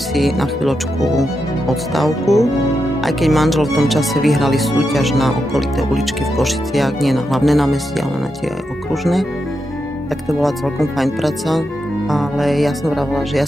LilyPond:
<<
  \new Staff \with { instrumentName = "Violin section" } { \time 6/8 \key b \mixolydian \tempo 4. = 99 fis''4 b'8 b'8 e''16 dis''16 e''8 | fis''16 e''16 dis''16 fis''16 e''8 dis''8. cis''16 b'8 | cis''4 r2 | \key fis \minor cis'''16 b''16 a''16 cis'''16 b''8 a''8. b''16 cis'''8 |
d'''16 cis'''16 b''16 e'''16 d'''8 cis'''8. a''16 gis''8 | a''8 b''16 a''16 a''8 gis''8 fis''16 e''16 fis''8 | eis''2~ eis''8 r8 | r8 a''4 gis''8 gis''4 |
r8 gis''4. gis''4 | a''8 a''4 f''8 f''4 | fis''8 fis''4. fis''4 | }
  \new Staff \with { instrumentName = "Clarinet" } { \time 6/8 \key b \mixolydian r2. | r2. | r2. | \key fis \minor r2. |
r2. | r2. | r2 r8 eis'8 | fis'8 gis'16 a'16 gis'8 fis'8 e'8 d'8~ |
d'8 cis'16 b16 cis'8 eis'8 fis'16 gis'16 cis'8 | e'8 fis'16 gis'16 fis'8 f'8 dis'8 cis'8~ | cis'8 b16 a16 b8 cis'8 d'16 e'16 r8 | }
  \new Staff \with { instrumentName = "Violin section" } { \time 6/8 \key b \mixolydian << { b'2. | b'2. | cis''4. b'4. | \key fis \minor cis''2. |
b'4. gis'4. | d''4. d''4. | cis''2~ cis''8 r8 | r8 fis''4 d''8 d''4 |
r8 cis''4. cis''4 | cis''8 cis''4 ces''8 ces''4 | cis''8 cis''4. cis''4 | } \\ { a16 b16 dis'16 fis'16 dis'16 b16 gis16 b16 e'16 b16 gis16 b16 | b16 dis'16 fis'16 dis'16 b16 dis'16 fis'16 dis'16 b16 dis'16 fis'16 dis'16 | ais16 cis'16 e'16 fis'16 e'16 cis'16 b16 dis'16 fis'16 dis'16 b16 dis'16 | a16 cis'16 fis'16 cis'16 a16 cis'16 fis'16 cis'16 a16 cis'16 fis'16 cis'16 |
gis16 b16 d'16 gis'16 d'16 b16 gis16 cis'16 eis'16 gis'16 eis'16 cis'16 | a'4. b'4. | gis'2~ gis'8 r8 | r2. |
r2. | r2. | r2. | } >> }
  \new Staff \with { instrumentName = "Viola section" } { \time 6/8 \key b \mixolydian << { b2. | b2. | e'4. dis'4. | \key fis \minor cis'2. |
d'4. eis'4. | fis'8. e'8. d'4. | cis'2~ cis'8 r8 | r2. |
r2. | r2. | r2. | } \\ { a4. gis4. | fis2.~ | fis2. | a2.~ |
a4. gis4. | fis4. gis4. | gis2~ gis8 r8 | r8 cis'4 b8 b4 |
r8 b4. b4 | a8 a4 aes8 aes4 | a8 a4. a4 | } >> }
  \new Staff \with { instrumentName = "Cello section" } { \clef bass \time 6/8 \key b \mixolydian fis4 b,8 b,8 e16 dis16 e8 | fis16 e16 dis16 fis16 e8 dis8. cis16 b,8 | cis4 r2 | \key fis \minor cis'16 b16 a16 cis'16 b8 a8. b16 cis'8 |
d'16 cis'16 b16 e'16 d'8 cis'8. a16 gis8 | a8 b16 a16 a8 gis8 fis16 e16 fis8 | eis2~ eis8 r8 | fis,4. fis,4. |
eis,4. eis,4. | fis,4. aes,4. | fis,4. fis,4. | }
  \new Staff \with { instrumentName = "Double bass section" } { \clef bass \time 6/8 \key b \mixolydian dis,4. e,4. | b,,4. fis,,4. | ais,,4. b,,4. | \key fis \minor a,,4. a,,4. |
b,,4. cis,4. | d,4. b,,4. | cis,2~ cis,8 r8 | fis,,4. fis,,4. |
eis,,4. eis,,4. | fis,,4. aes,,4. | fis,,4. fis,,4. | }
>>